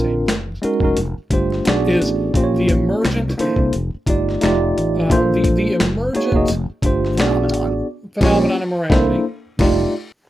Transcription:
Already playing: A#1 C4 D4 F4 A#4 F5
0.28 F#1, finger snap, snare, closed hi-hat
0.62 G#3 C#4 D#4 F#4 A#4, muted fretless electric bass stroke, closed hi-hat
0.80 F1 G#3 C#4 D#4 F#4, kick
0.85 A#4
0.97 F1, closed hi-hat
1.18 muted fretless electric bass stroke
1.30 G1 A3 D4 F4 G4 C5, kick, closed hi-hat
1.52 snare
1.65 B1 B3 D4 F#4 G#4 D5, finger snap, snare, closed hi-hat
2.02 A1, closed hi-hat
2.34 A#1 A#3 C#4 F4 G4 C5, kick, closed hi-hat
2.44 C#5
2.68 kick, closed hi-hat
3.05 C2, finger snap, snare, closed hi-hat
3.38 A#3 D4 E4 A4 C5, muted fretless electric bass stroke, closed hi-hat
3.56 C2, kick
3.73 F1, closed hi-hat
3.94 muted fretless electric bass stroke
4.06 G1 A3 D#4 F4 G4 D5, kick, closed hi-hat
4.29 snare
4.41 F1 A3 D#4 F4 G4 D5, finger snap, snare, closed hi-hat
4.77 A1, closed hi-hat
5.10 A#1 A#3 D4 F4 A4 C5, kick, closed hi-hat
5.44 kick, closed hi-hat
5.80 F#1, finger snap, snare, closed hi-hat
6.13 A#3 D#4 F#4 G#4 C#5, muted fretless electric bass stroke, closed hi-hat
6.32 F1 A#3 D#4 F#4 G#4, kick
6.37 D#5
6.48 F1, closed hi-hat
6.69 muted fretless electric bass stroke
6.82 G1 A3 D4 F4 G4 C5, kick, closed hi-hat
7.05 snare
7.17 B1 B3 D4 F#4 G#4 D5, finger snap, snare, closed hi-hat
7.53 A1, closed hi-hat
8.20 A#1 A#3 C#4 F4 G4 C#5, kick, snare, crash
8.89 C2 A#3 D4 E4 A4 C5, kick, snare
9.59 F1 A3 D#4 F4 G4 D5, kick, snare, crash

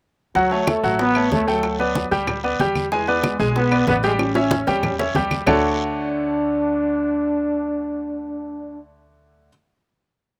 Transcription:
0.35 D2 F#3 F#4 F#5, high bongo, high conga, long guiro
0.51 A3 A4 C#5, high bongo, high conga
0.67 A3, high bongo, high conga, short guiro, claves
0.83 A1 F#3 F#4 F#5, high bongo, high conga, short guiro
0.99 B3, high bongo, high conga, long guiro
1.15 A3 A4 C#5, high conga, claves
1.31 D2 A3 A4 C#5, high bongo, low bongo, high conga, short guiro
1.47 F#3 A3 A4 G5, high bongo, high conga, short guiro
1.63 high bongo, high conga, long guiro, claves
1.79 B3 B4 D5, high bongo, high conga
1.95 high bongo, high conga, short guiro
2.11 D2 G3 G4 G5, high bongo, high conga, short guiro
2.27 high bongo, high conga, low conga, long guiro, claves
2.44 B3 B4 D5, high conga
2.60 E2 G3 G4 G5, high bongo, low bongo, high conga, short guiro
2.75 high bongo, high conga, short guiro, claves
2.92 E3 G#3 G#4 G#5, high bongo, high conga, long guiro
3.08 B3 B4 D5, high bongo, high conga
3.24 G#3, high bongo, high conga, short guiro, claves
3.39 B1 G#3 G#4 G#5, high bongo, high conga, short guiro
3.56 B3, high bongo, high conga, long guiro
3.71 B3 B4 D5, high conga, claves
3.87 A1 B3 B4 D5, high bongo, low bongo, high conga, short guiro
4.03 G3 G#3 G4 G5, high bongo, high conga, short guiro
4.19 C#4, high bongo, high conga, long guiro, claves
4.35 C#4 C#5 E5, high bongo, high conga
4.51 high bongo, high conga, short guiro
4.67 E2 G3 G4 G5, low bongo, high conga, short guiro
4.83 low bongo, high conga, low conga, long guiro, claves
4.99 C#4 C#5 E5, low bongo, high conga
5.15 D2 G3 G4 G5, low bongo, high conga, short guiro
5.31 low bongo, high conga, short guiro, claves
5.46 D2 D3 A3 D4 F#4 A4 C#5, low bongo, low conga, long guiro, claves

